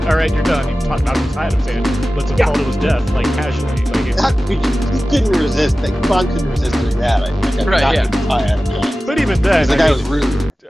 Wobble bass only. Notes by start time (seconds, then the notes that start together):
Already playing: G1
0.46 F1
0.98 D2
1.33 G1
2.38 G1
3.25 D2
3.95 G1
5.17 G1
6.04 F1
6.56 D2
6.91 G1
7.96 G1
9.18 A1